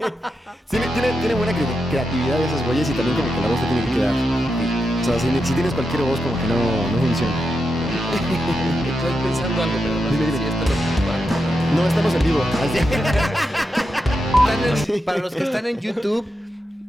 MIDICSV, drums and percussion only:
0, 0, Header, 1, 2, 480
1, 0, Start_track
1, 0, Tempo, 623701
1, 553, Time_signature, 4, 2, 24, 8
1, 5832, Tempo, 617284
1, 11481, End_track
2, 0, Start_track
2, 0, Title_t, "Drums"
2, 8232, Note_on_c, 9, 36, 115
2, 8232, Note_on_c, 9, 49, 115
2, 8232, Note_on_c, 9, 57, 82
2, 8309, Note_off_c, 9, 36, 0
2, 8310, Note_off_c, 9, 49, 0
2, 8310, Note_off_c, 9, 57, 0
2, 8472, Note_on_c, 9, 36, 108
2, 8474, Note_on_c, 9, 57, 60
2, 8550, Note_off_c, 9, 36, 0
2, 8551, Note_off_c, 9, 57, 0
2, 8714, Note_on_c, 9, 57, 80
2, 8731, Note_on_c, 9, 38, 122
2, 8792, Note_off_c, 9, 57, 0
2, 8809, Note_off_c, 9, 38, 0
2, 8959, Note_on_c, 9, 57, 63
2, 9037, Note_off_c, 9, 57, 0
2, 9191, Note_on_c, 9, 57, 79
2, 9269, Note_off_c, 9, 57, 0
2, 9429, Note_on_c, 9, 57, 65
2, 9432, Note_on_c, 9, 36, 112
2, 9507, Note_off_c, 9, 57, 0
2, 9510, Note_off_c, 9, 36, 0
2, 9669, Note_on_c, 9, 57, 77
2, 9686, Note_on_c, 9, 38, 113
2, 9747, Note_off_c, 9, 57, 0
2, 9764, Note_off_c, 9, 38, 0
2, 9913, Note_on_c, 9, 36, 106
2, 9916, Note_on_c, 9, 57, 58
2, 9991, Note_off_c, 9, 36, 0
2, 9993, Note_off_c, 9, 57, 0
2, 10150, Note_on_c, 9, 57, 77
2, 10152, Note_on_c, 9, 36, 114
2, 10228, Note_off_c, 9, 57, 0
2, 10230, Note_off_c, 9, 36, 0
2, 10390, Note_on_c, 9, 57, 68
2, 10468, Note_off_c, 9, 57, 0
2, 10629, Note_on_c, 9, 57, 87
2, 10647, Note_on_c, 9, 38, 113
2, 10707, Note_off_c, 9, 57, 0
2, 10724, Note_off_c, 9, 38, 0
2, 10872, Note_on_c, 9, 36, 107
2, 10873, Note_on_c, 9, 57, 62
2, 10950, Note_off_c, 9, 36, 0
2, 10950, Note_off_c, 9, 57, 0
2, 11112, Note_on_c, 9, 36, 103
2, 11112, Note_on_c, 9, 57, 76
2, 11190, Note_off_c, 9, 36, 0
2, 11190, Note_off_c, 9, 57, 0
2, 11354, Note_on_c, 9, 57, 58
2, 11432, Note_off_c, 9, 57, 0
2, 11481, End_track
0, 0, End_of_file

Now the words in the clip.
tiene, tiene, tiene buena cre- creatividad esos güeyes y también como que la voz te tiene que quedar. Sí. O sea, si, si tienes cualquier voz como que no, no funciona. No, oiga, oye, estoy pensando algo, pero no Dime, sé dime. si esto lo puedan cortar. No, estamos en vivo. Así. Están en- Para los que están en YouTube,